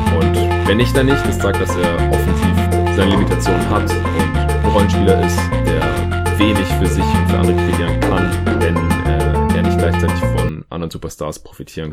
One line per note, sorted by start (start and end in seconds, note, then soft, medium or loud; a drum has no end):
0.00 0.15 A3 medium
0.00 0.16 A4 medium
0.00 0.16 A5 medium
0.06 0.74 F2 medium
0.06 cowbell medium
0.06 high conga medium
0.06 low timbale medium
0.06 low agogo loud
0.06 short guiro medium
0.06 maracas medium
0.21 0.33 F3 medium
0.21 0.33 F4 medium
0.21 0.33 F5 medium
0.21 cowbell medium
0.21 high conga medium
0.21 low agogo medium
0.21 short guiro medium
0.21 maracas soft
0.36 0.60 F3 medium
0.36 0.60 F4 medium
0.36 0.61 F5 medium
0.36 cowbell loud
0.36 high conga soft
0.36 long guiro medium
0.36 maracas medium
0.51 high conga soft
0.51 low agogo loud
0.51 maracas soft
0.65 0.78 C4 medium
0.65 0.78 C5 medium
0.65 0.78 C6 medium
0.65 cowbell medium
0.65 high conga medium
0.65 low agogo loud
0.65 short guiro medium
0.65 maracas medium
0.80 1.08 A#1 loud
0.80 1.05 C4 medium
0.80 1.05 C5 medium
0.80 1.05 C6 medium
0.80 high conga soft
0.80 short guiro medium
0.80 maracas soft
0.95 cowbell loud
0.95 high conga soft
0.95 low agogo medium
0.95 long guiro medium
0.95 maracas medium
1.10 1.23 G1 medium
1.10 1.34 F4 medium
1.10 1.34 F5 medium
1.10 1.34 F6 medium
1.10 high conga soft
1.10 low agogo loud
1.10 maracas soft
1.24 1.93 F1 medium
1.24 cowbell medium
1.24 high conga soft
1.24 low timbale medium
1.24 short guiro medium
1.24 maracas medium
1.39 1.64 F4 medium
1.39 1.64 F5 medium
1.39 1.64 F6 medium
1.39 high conga soft
1.39 short guiro medium
1.39 maracas soft
1.54 cowbell loud
1.54 high conga soft
1.54 low agogo medium
1.54 long guiro medium
1.54 maracas medium
1.69 1.93 C4 medium
1.69 1.93 C5 medium
1.69 1.93 C6 medium
1.69 high conga soft
1.69 maracas soft
1.83 cowbell medium
1.83 high conga medium
1.83 low agogo loud
1.83 short guiro medium
1.83 maracas medium
1.98 2.39 D2 loud
1.98 2.22 F3 medium
1.98 2.22 F4 medium
1.98 2.23 F5 medium
1.98 cowbell medium
1.98 short guiro medium
1.98 maracas soft
2.13 cowbell loud
2.13 high conga soft
2.13 low agogo medium
2.13 long guiro medium
2.13 maracas medium
2.27 2.52 A3 medium
2.27 2.52 A4 medium
2.27 2.52 A5 medium
2.27 high conga soft
2.27 maracas soft
2.42 3.11 F2 loud
2.42 cowbell medium
2.42 high conga medium
2.42 low timbale medium
2.42 low agogo medium
2.42 short guiro medium
2.42 maracas medium
2.57 2.69 F3 medium
2.57 2.69 F4 medium
2.57 2.69 F5 medium
2.57 cowbell medium
2.57 high conga medium
2.57 low agogo medium
2.57 short guiro medium
2.57 maracas soft
2.71 2.96 F3 medium
2.71 2.96 F4 medium
2.71 2.96 F5 medium
2.71 cowbell loud
2.71 high conga soft
2.71 long guiro medium
2.71 maracas medium
2.87 high conga soft
2.87 low agogo loud
2.87 maracas soft
3.01 3.13 C4 medium
3.01 3.13 C5 medium
3.01 3.13 C6 medium
3.01 cowbell medium
3.01 high bongo medium
3.01 high conga medium
3.01 low agogo medium
3.01 short guiro medium
3.01 maracas medium
3.11 high bongo medium
3.15 3.57 A#1 loud
3.15 3.40 C4 medium
3.15 3.40 C5 medium
3.15 3.40 C6 medium
3.15 high conga soft
3.15 short guiro medium
3.15 maracas soft
3.21 low bongo medium
3.31 cowbell medium
3.31 high conga soft
3.31 low agogo medium
3.31 long guiro medium
3.31 maracas medium
3.45 3.70 F4 medium
3.45 3.70 F5 medium
3.45 3.70 F6 medium
3.45 high conga soft
3.45 low agogo medium
3.45 maracas soft
3.51 low bongo loud
3.60 4.29 F1 loud
3.60 cowbell medium
3.60 high conga soft
3.60 low timbale medium
3.60 short guiro medium
3.60 maracas medium
3.70 low bongo loud
3.75 3.99 F4 medium
3.75 3.99 F5 medium
3.75 3.99 F6 medium
3.75 high conga soft
3.75 short guiro medium
3.75 maracas soft
3.80 low bongo loud
3.90 cowbell loud
3.90 high conga soft
3.90 low agogo loud
3.90 long guiro medium
3.90 maracas medium
4.05 4.29 C4 medium
4.05 4.29 C5 medium
4.05 4.29 C6 medium
4.05 high conga soft
4.05 maracas soft
4.19 cowbell medium
4.19 high conga loud
4.19 low agogo loud
4.19 short guiro medium
4.19 maracas medium
4.34 4.75 D2 loud
4.34 4.59 F3 medium
4.34 4.59 F4 medium
4.34 4.59 F5 medium
4.34 cowbell medium
4.34 short guiro medium
4.34 maracas soft
4.49 cowbell loud
4.49 high conga soft
4.49 low agogo medium
4.49 long guiro medium
4.49 maracas medium
4.64 4.88 A3 medium
4.64 4.88 A4 medium
4.64 4.88 A5 medium
4.64 high conga soft
4.64 maracas soft
4.78 5.46 F2 loud
4.78 cowbell medium
4.78 high conga medium
4.78 low agogo loud
4.78 short guiro medium
4.78 maracas medium
4.93 5.05 F3 medium
4.93 5.05 F4 medium
4.93 5.06 F5 medium
4.93 cowbell medium
4.93 high conga medium
4.93 low agogo medium
4.93 short guiro medium
4.93 maracas soft
5.08 5.32 F3 medium
5.08 5.32 F4 medium
5.08 5.32 F5 medium
5.08 cowbell loud
5.08 high conga soft
5.08 long guiro medium
5.08 maracas medium
5.23 high conga soft
5.23 low agogo loud
5.23 maracas soft
5.37 5.49 C4 medium
5.37 5.50 C5 medium
5.37 5.50 C6 medium
5.37 cowbell medium
5.37 high conga medium
5.37 low agogo medium
5.37 short guiro medium
5.37 maracas medium
5.52 5.79 A#1 loud
5.52 5.76 C4 medium
5.52 5.76 C5 medium
5.52 5.76 C6 medium
5.52 high conga soft
5.52 short guiro medium
5.52 maracas soft
5.67 cowbell loud
5.67 high conga soft
5.67 low agogo medium
5.67 long guiro medium
5.67 maracas medium
5.81 5.95 G1 medium
5.81 6.06 F4 medium
5.81 6.06 F5 medium
5.81 6.06 F6 medium
5.81 high conga soft
5.81 low agogo loud
5.81 maracas soft
5.96 6.64 F1 medium
5.96 cowbell medium
5.96 high conga soft
5.96 short guiro medium
5.96 maracas medium
6.11 6.35 F4 medium
6.11 6.35 F5 medium
6.11 6.36 F6 medium
6.11 high conga soft
6.11 short guiro medium
6.11 maracas soft
6.26 cowbell loud
6.26 high conga soft
6.26 low agogo loud
6.26 long guiro medium
6.26 maracas medium
6.40 6.64 C4 medium
6.40 6.65 C5 medium
6.40 6.65 C6 medium
6.40 high conga soft
6.40 maracas soft
6.55 cowbell medium
6.55 high conga loud
6.55 low agogo loud
6.55 short guiro medium
6.55 maracas medium
6.70 7.11 D2 loud
6.70 6.94 F3 medium
6.70 6.94 F4 medium
6.70 6.94 F5 medium
6.70 cowbell medium
6.70 short guiro medium
6.70 maracas soft
6.85 cowbell loud
6.85 high conga soft
6.85 low agogo medium
6.85 long guiro medium
6.85 maracas medium
6.99 7.24 A3 medium
6.99 7.24 A4 medium
6.99 7.24 A5 medium
6.99 high conga soft
6.99 maracas soft
7.14 7.82 F2 loud
7.14 cowbell medium
7.14 high conga medium
7.14 low timbale medium
7.14 low agogo loud
7.14 short guiro medium
7.14 maracas medium
7.29 7.41 F3 medium
7.29 7.41 F4 medium
7.29 7.41 F5 medium
7.29 cowbell medium
7.29 high conga medium
7.29 low agogo medium
7.29 short guiro medium
7.29 maracas soft
7.43 7.68 F3 medium
7.43 7.68 F4 medium
7.43 7.68 F5 medium
7.43 cowbell loud
7.43 high conga soft
7.43 long guiro medium
7.43 maracas medium
7.58 high conga soft
7.58 low agogo loud
7.58 maracas soft
7.73 7.85 C4 medium
7.73 7.85 C5 medium
7.73 7.85 C6 medium
7.73 cowbell medium
7.73 high conga medium
7.73 low agogo medium
7.73 short guiro medium
7.73 maracas medium
7.87 8.15 A#1 loud
7.87 8.12 C4 medium
7.87 8.12 C5 medium
7.87 8.12 C6 medium
7.87 high conga soft
7.87 short guiro medium
7.87 maracas soft
8.02 cowbell loud
8.02 high bongo medium
8.02 high conga soft
8.02 high timbale loud
8.02 low agogo medium
8.02 long guiro medium
8.02 maracas medium
8.12 high bongo medium
8.16 8.30 G1 medium
8.16 8.41 F4 medium
8.16 8.41 F5 medium
8.16 8.41 F6 medium
8.16 high conga soft
8.16 low agogo loud
8.16 maracas soft
8.22 low bongo medium
8.31 9.00 F1 medium
8.31 cowbell medium
8.31 high conga soft
8.31 short guiro medium
8.31 maracas medium
8.46 8.58 F4 medium
8.46 8.59 F5 medium
8.46 8.59 F6 medium
8.46 high conga soft
8.46 low timbale loud
8.46 short guiro medium
8.46 maracas soft
8.51 low bongo loud
8.61 cowbell loud
8.61 high conga soft
8.61 low agogo loud
8.61 maracas medium
8.76 9.00 C4 medium
8.76 9.00 C5 medium
8.76 9.00 C6 medium
8.76 high conga soft
8.76 maracas soft
8.90 cowbell medium
8.90 high conga loud
8.90 low agogo loud
8.90 maracas medium
9.05 9.46 D2 loud
9.05 9.29 F3 medium
9.05 9.29 F4 medium
9.05 9.29 F5 medium
9.05 cowbell medium
9.05 maracas soft
9.20 cowbell loud
9.20 high conga soft
9.20 low agogo medium
9.20 maracas medium
9.34 9.58 A3 medium
9.34 9.59 A4 medium
9.34 9.59 A5 medium
9.34 high conga soft
9.34 maracas soft
9.49 10.18 F2 loud
9.49 cowbell medium
9.49 high conga medium
9.49 low timbale medium
9.49 low agogo loud
9.49 maracas medium
9.64 9.76 F3 medium
9.64 9.76 F4 medium
9.64 9.76 F5 medium
9.64 cowbell medium
9.64 high conga medium
9.64 low agogo medium
9.64 maracas soft
9.78 10.03 F3 medium
9.78 10.03 F4 medium
9.78 10.03 F5 medium
9.78 cowbell loud
9.78 high conga soft
9.78 maracas medium
9.94 high conga soft
9.94 low agogo loud
9.94 maracas soft
10.07 10.20 C4 medium
10.07 10.20 C5 medium
10.07 10.20 C6 medium
10.07 cowbell medium
10.07 high conga medium
10.07 low agogo medium
10.07 maracas medium
10.22 10.49 A#1 loud
10.22 10.47 C4 medium
10.22 10.47 C5 medium
10.22 10.47 C6 medium
10.22 high conga soft
10.22 maracas soft
10.38 cowbell loud
10.38 high conga soft
10.38 low agogo medium
10.38 maracas medium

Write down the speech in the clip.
Und wenn nicht, dann nicht. Das zeigt, dass er offensiv seine Limitationen hat und ein Rollenspieler ist, der wenig für sich und für andere kreieren kann, wenn äh, er nicht gleichzeitig von anderen Superstars profitieren